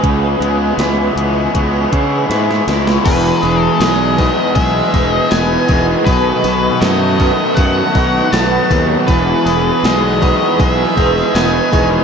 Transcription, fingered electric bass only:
X:1
M:4/4
L:1/8
Q:1/4=80
K:E
V:1 name="Fingered electric bass" clef=bass
C,, C,, C,, C,, C,, C, G,, C,, | E,,, E,,, B,,,2 B,,, E,,, E,,, E,,, | B,,, B,,, F,,2 F,, B,,, B,,, D,, | E,,, E,,, B,,,2 B,,, E,,, E,,, E,,, |]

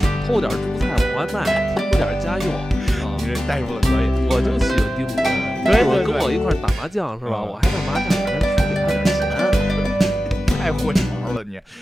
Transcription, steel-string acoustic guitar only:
X:1
M:4/4
L:1/8
Q:"Swing" 1/4=126
K:G
V:1 name="Steel-string acoustic guitar"
[G,,D,G,B,DG] [G,B,DG] [G,,D,G,B,DG] [G,B,DG] [G,B,DG] [G,B,DG] [G,,D,G,B,DG] [G,B,DG] | [G,,D,G,B,DG] [G,B,DG] [G,,D,G,B,DG] [G,B,DG] [G,B,DG] [G,B,DG] [G,,D,G,B,DG] [G,B,DG] | [C,G,CEG] [CEG] [C,G,CEG] [CEG] [G,CEG] [CEG] [C,G,CEG] [CEG] | [D,A,DFA] [DFA] [D,A,DFA] [DFA] z4 |
[G,,D,G,B,DB] [G,B,DB] [G,B,DB] [G,B,DB] [G,,D,G,B,DB] [G,B,DB] [G,B,DB] [G,B,DB] | [G,,D,G,B,DB] [G,B,DB] [G,B,DB] [G,B,DB] [G,,D,G,B,DB] [G,B,DB] [G,B,DB] [G,B,DB] |]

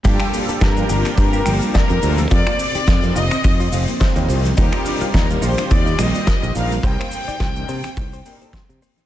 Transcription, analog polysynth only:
X:1
M:4/4
L:1/16
Q:"Swing 16ths" 1/4=106
K:Gm
V:1 name="Analog polysynth"
[G,B,DFA]4- [G,B,DFA] [G,B,DFG]8- [G,B,DFG] [G,B,DFA] z | [G,CEFB] z4 [G,CEFB] z6 [G,CEFc] [G,CEFc]2 z | [G,EFBd]4- [G,EFBd] [E,G,FG]8- [E,G,FG] [G,DEFB] z | [G,CDEB] z4 [G,CDEB] z4 [G,CDEB] [G,CDEA] z4 |]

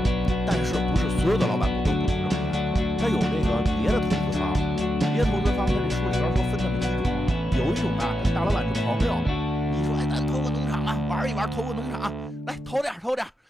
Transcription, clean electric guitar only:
X:1
M:4/4
L:1/8
Q:1/4=132
K:D
V:1 name="Clean electric guitar"
[B,,F,B,DF] [B,,F,B,DF] [B,,F,B,DF] [B,,F,B,DF] [B,,F,B,DF] [B,,F,B,DF] [B,,F,B,DF] [B,,F,B,DF] | [D,F,A,DF] [D,F,A,DF] [D,F,A,DF] [D,F,A,DF] [D,F,A,DF] [D,F,A,DF] [D,F,A,DF] [D,F,A,DF] | [D,F,A,DF] [D,F,A,DF] [D,F,A,DF] [D,F,A,DF] [D,F,A,DF] [D,F,A,DF] [D,F,A,DF] [D,F,A,DF] | [B,,F,B,DF] [B,,F,B,DF] [B,,F,B,DF] [B,,F,B,DF] [B,,F,B,DF] [B,,F,B,DF] [B,,F,B,DF] [B,,F,B,DF] |
[A,,E,B,CE] [A,,E,B,CE] [A,,E,B,CE] [A,,E,B,CE] [A,,E,B,CE] [A,,E,B,CE] [A,,E,B,CE] [A,,E,B,CE] | [D,A,DF]8- | [D,A,DF]8 |]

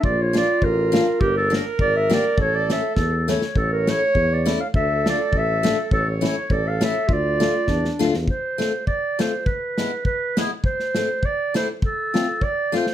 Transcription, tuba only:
X:1
M:2/4
L:1/16
Q:"Swing" 1/4=102
K:Dm
V:1 name="Tuba" clef=bass
B,,,4 A,,,4 | G,,,4 ^G,,,4 | A,,,4 E,,4 | A,,,4 E,,4 |
D,,4 A,,,4 | A,,,4 A,,,4 | D,,4 E,,2 D,, E,, | [K:F] z8 |
z8 | z8 | z8 |]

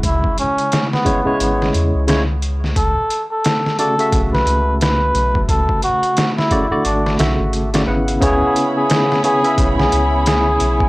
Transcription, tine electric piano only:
X:1
M:4/4
L:1/16
Q:"Swing 16ths" 1/4=88
K:C#phr
V:1 name="Tine electric piano"
[C,G,Ee]6 [C,G,Ec] [C,G,Ec]4- [C,G,Ec] [C,G,Ec] z3 | z6 [C,A,Fd] [C,A,Fe]8- [C,A,Fe]- | [C,A,Fe]6 [C,A,Fd] [D,A,Fd]3 [C,A,Fe]3 [C,A,Fd] [C,B,Ef]2 | [C,B,Ec]6 [C,B,Ec] [C,B,Ee]8- [C,B,Ee] |]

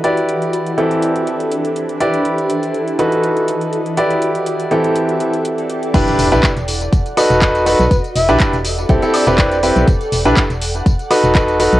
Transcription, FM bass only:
X:1
M:4/4
L:1/16
Q:"Swing 16ths" 1/4=122
K:Em
V:1 name="FM bass" clef=bass
z16 | z16 | z16 | E,,, z E,,, B,,, z E,,,3 E,,, z2 E,,,4 B,,, |
E,,, z E,,, B,,, z E,,,3 B,,, z2 E,,,4 B,,, | E,,, z E,,, B,,, z E,,,3 E,,, z2 E,,,4 B,,, |]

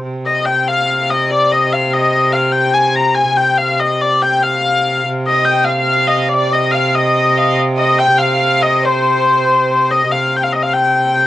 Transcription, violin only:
X:1
M:6/8
L:1/8
Q:3/8=96
K:Cm
V:1 name="Violin"
z6 | z6 | z6 | z6 |
z e2 f f2 | d e f e2 f | z e g f2 e | c4- c z |
z6 |]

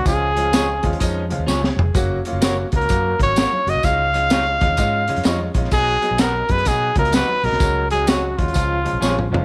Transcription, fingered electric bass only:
X:1
M:4/4
L:1/16
Q:"Swing" 1/4=127
K:C#mix
V:1 name="Fingered electric bass" clef=bass
C,,6 D,,2 E,,3 D,, C,,2 E,,,2 | F,,,2 z F,,,3 C,,2 F,,2 G,,,3 z F,,, ^B,,, | C,,6 D,,2 G,,3 F,, E,,2 A,,,2 | B,,,2 z B,,,3 F,,2 B,,2 C,,3 z B,,, ^B,,, |
C,,6 D,,2 C,,3 B,,, A,,,2 E,,,2 |]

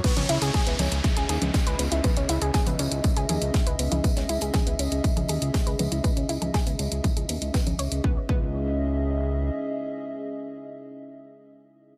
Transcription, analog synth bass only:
X:1
M:4/4
L:1/16
Q:1/4=120
K:C#m
V:1 name="Analog synth bass" clef=bass
z C,, C,, C,, z C,, C,, C,, z C,, D,, C,, z C,, C,, C,, | z C,, C,, C,, z C,, C,, C,, z C,, D,, C,, z C,, C,, C,, | z C,, C,, C,, z C,, C,, C,, z C,, D,, C,, z C,, C,, C,, | z C,, C,, C,, z C,, C,, C,, z C,, D,, C,, z C,, C,, C,, |
C,, z C,,8- C,,2 z4 | z16 |]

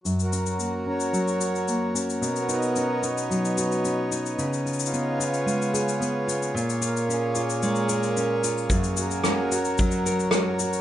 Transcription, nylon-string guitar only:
X:1
M:4/4
L:1/8
Q:1/4=111
K:F#
V:1 name="Nylon-string guitar"
F,, C A, C F, F A, C | B,, D C D F, F C D | C, E B, E G, G B, E | A,, E C E G, A C E |
F,, F C F F, A C F |]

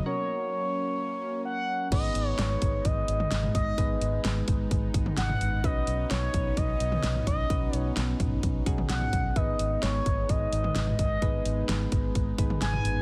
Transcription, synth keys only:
X:1
M:4/4
L:1/8
Q:1/4=129
K:G#m
V:1 name="Synth keys"
[CFAc]8 | [B,DGB]8 | [B,DGB]8 | [CDFB]8 |
[CDFB]4- [CDFB] [CDFG]3 | [B,DGB]8 | [B,DGB]4- [B,DGB] [B,DGB]3 |]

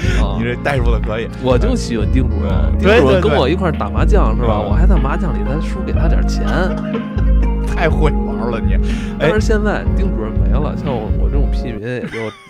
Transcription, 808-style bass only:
X:1
M:4/4
L:1/16
Q:1/4=61
K:Ab
V:1 name="808-style bass" clef=bass
B,,,3 B,,,3 B,,,2 E,,2 E,,6 | A,,,2 A,, A,,,4 C,, A,,,3 z2 A,,,3 | _G,,,3 G,,,3 G,,,2 G,,,2 B,,,3 G,,,3 |]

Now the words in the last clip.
啊你。这代入的可以，我就喜欢丁主任嗯，丁主任跟我一块儿打麻将是吧？嗯我还在麻将里再输给他点钱。太会玩了你。但是现在丁主任没了，像我我这种屁民也就